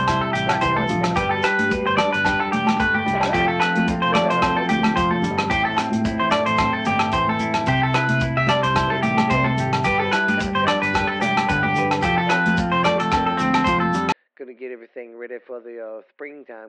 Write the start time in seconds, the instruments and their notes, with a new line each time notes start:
Already playing: fingered electric bass C2, clean electric guitar C3 G3 G4 C5
0.07 clean electric guitar E4, kick, cross-stick, closed hi-hat, low conga, low agogo, shekere
0.21 clean electric guitar A4
0.33 fingered electric bass A1, clean electric guitar G4, closed hi-hat, shekere
0.49 cross-stick, closed hi-hat, low agogo
0.61 fingered electric bass C2, clean electric guitar E3 C5, kick, closed hi-hat, shekere
0.76 clean electric guitar A4, high conga
0.88 fingered electric bass A1, clean electric guitar F3, closed hi-hat, low conga, shekere
1.03 cross-stick, closed hi-hat, low agogo
1.15 fingered electric bass G1, clean electric guitar G3 G4 B4, kick, closed hi-hat, shekere
1.31 clean electric guitar A4
1.43 clean electric guitar G4 B4, cross-stick, closed hi-hat, low agogo, shekere
1.58 fingered electric bass G2, closed hi-hat, high conga
1.71 clean electric guitar B4, kick, closed hi-hat, shekere
1.86 fingered electric bass G1, clean electric guitar C5
1.97 clean electric guitar D4 D5, cross-stick, closed hi-hat, high conga, low conga, low agogo, shekere
2.13 fingered electric bass G1, clean electric guitar B4, closed hi-hat
2.25 clean electric guitar G4, kick, cross-stick, closed hi-hat, low conga, low agogo, shekere
2.40 clean electric guitar A4
2.52 fingered electric bass E1, clean electric guitar G4, closed hi-hat, high conga
2.66 cross-stick, closed hi-hat, high conga, low agogo
2.79 fingered electric bass G1, clean electric guitar A3 B4, kick, closed hi-hat, shekere
2.94 clean electric guitar G4, high conga
3.06 fingered electric bass C2, clean electric guitar G3, closed hi-hat, low conga
3.21 cross-stick, closed hi-hat, low agogo
3.33 fingered electric bass F1, clean electric guitar F3 A3 C4 F4 G4 A4, kick, closed hi-hat, shekere
3.48 clean electric guitar A4
3.60 clean electric guitar C4 B4, cross-stick, closed hi-hat, low agogo, shekere
3.76 fingered electric bass F2, closed hi-hat, high conga
3.88 clean electric guitar F4, kick, closed hi-hat, shekere
4.02 fingered electric bass F1, clean electric guitar C5
4.14 clean electric guitar A3 D5, cross-stick, closed hi-hat, high conga, low conga, low agogo, shekere
4.30 fingered electric bass F1, clean electric guitar C5, closed hi-hat
4.42 clean electric guitar C4, kick, cross-stick, closed hi-hat, low conga, low agogo, shekere
4.57 clean electric guitar A4
4.69 fingered electric bass D2, clean electric guitar G4, closed hi-hat, high conga, shekere
4.83 cross-stick, closed hi-hat, high conga, low agogo
4.96 fingered electric bass F1, clean electric guitar F3 C5, kick, closed hi-hat, shekere
5.10 clean electric guitar A4, high conga
5.22 fingered electric bass G1, clean electric guitar G3, closed hi-hat, low conga, shekere
5.38 cross-stick, closed hi-hat, low agogo
5.50 fingered electric bass A1, clean electric guitar A2 G4 C5, kick, closed hi-hat, shekere
5.65 clean electric guitar A4
5.77 clean electric guitar C4, muted clean electric guitar stroke, cross-stick, closed hi-hat, low agogo, shekere
5.90 fingered electric bass A2, closed hi-hat, high conga
6.05 clean electric guitar E4, kick, closed hi-hat, shekere
6.20 fingered electric bass A1, clean electric guitar C5
6.31 clean electric guitar A3 D5, cross-stick, closed hi-hat, low conga, low agogo, shekere
6.46 fingered electric bass A1, clean electric guitar C5, closed hi-hat
6.58 clean electric guitar C4, kick, cross-stick, closed hi-hat, low conga, low agogo, shekere
6.73 clean electric guitar A4
6.85 fingered electric bass G1, clean electric guitar G4, closed hi-hat, high conga, shekere
6.99 cross-stick, closed hi-hat, low agogo
7.12 fingered electric bass A1, clean electric guitar E3 C5, kick, closed hi-hat, shekere
7.27 clean electric guitar A4, high conga
7.39 fingered electric bass A2, clean electric guitar E4, closed hi-hat, low conga, shekere
7.54 cross-stick, closed hi-hat, low conga, low agogo
7.66 fingered electric bass C2, clean electric guitar C3 G4 C5, kick, closed hi-hat, shekere
7.83 clean electric guitar A4
7.94 clean electric guitar E4 B4, cross-stick, closed hi-hat, low agogo, shekere
8.08 fingered electric bass C3, closed hi-hat, high conga
8.20 clean electric guitar E4, kick, closed hi-hat, shekere
8.37 fingered electric bass C2, clean electric guitar G4 E5
8.47 clean electric guitar G3 D5, cross-stick, closed hi-hat, high conga, low conga, low agogo, shekere
8.63 fingered electric bass C2, clean electric guitar C5, closed hi-hat
8.74 clean electric guitar E4, kick, cross-stick, closed hi-hat, low conga, low agogo, shekere
8.90 clean electric guitar A4
9.02 fingered electric bass A1, clean electric guitar G4, closed hi-hat, high conga, shekere
9.17 cross-stick, closed hi-hat, high conga, low agogo
9.30 fingered electric bass C2, clean electric guitar C3 C5, kick, closed hi-hat, shekere
9.44 clean electric guitar A4, high conga
9.57 fingered electric bass G#1, clean electric guitar G4, closed hi-hat, low conga, shekere
9.73 cross-stick, closed hi-hat, low agogo
9.84 fingered electric bass G1, clean electric guitar G3 G4 B4, kick, closed hi-hat, shekere
9.99 clean electric guitar A4
10.11 clean electric guitar E4 B4, cross-stick, closed hi-hat, low agogo, shekere
10.28 fingered electric bass G2, clean electric guitar G4, closed hi-hat, high conga
10.40 muted clean electric guitar stroke, kick, closed hi-hat, shekere
10.55 fingered electric bass G1, clean electric guitar C5
10.67 clean electric guitar D4 D5, cross-stick, closed hi-hat, low conga, low agogo, shekere
10.82 fingered electric bass G1, clean electric guitar B4, closed hi-hat
10.94 clean electric guitar G4, kick, cross-stick, closed hi-hat, low conga, low agogo, shekere
11.07 clean electric guitar A4
11.21 fingered electric bass E1, clean electric guitar G4, closed hi-hat, high conga, shekere
11.37 cross-stick, closed hi-hat, high conga, low agogo
11.49 fingered electric bass G1, clean electric guitar D3 B4, kick, closed hi-hat, shekere
11.63 clean electric guitar G4, high conga
11.75 fingered electric bass G2, clean electric guitar B4, closed hi-hat, low conga, shekere
11.91 cross-stick, closed hi-hat, low agogo
12.02 fingered electric bass F1, clean electric guitar F3 G4 A4, kick, closed hi-hat, shekere
12.18 clean electric guitar A4
12.29 clean electric guitar C4 B4, cross-stick, closed hi-hat, low agogo, shekere
12.46 fingered electric bass F2, closed hi-hat, high conga
12.57 clean electric guitar F4, kick, closed hi-hat, shekere
12.72 fingered electric bass F1, clean electric guitar C5
12.84 clean electric guitar A3 D5, cross-stick, closed hi-hat, high conga, low conga, low agogo, shekere
13.00 fingered electric bass F1, clean electric guitar A4, closed hi-hat
13.12 clean electric guitar C4, kick, cross-stick, closed hi-hat, low conga, low agogo, shekere
13.26 clean electric guitar A4
13.37 fingered electric bass D2, clean electric guitar C4, closed hi-hat, high conga, shekere
13.54 cross-stick, closed hi-hat, high conga, low agogo
13.64 fingered electric bass F1, clean electric guitar F3 C5, kick, closed hi-hat, shekere
13.80 clean electric guitar A4, high conga
13.93 fingered electric bass F2, clean electric guitar G3, closed hi-hat, low conga, shekere
14.09 cross-stick, closed hi-hat, low agogo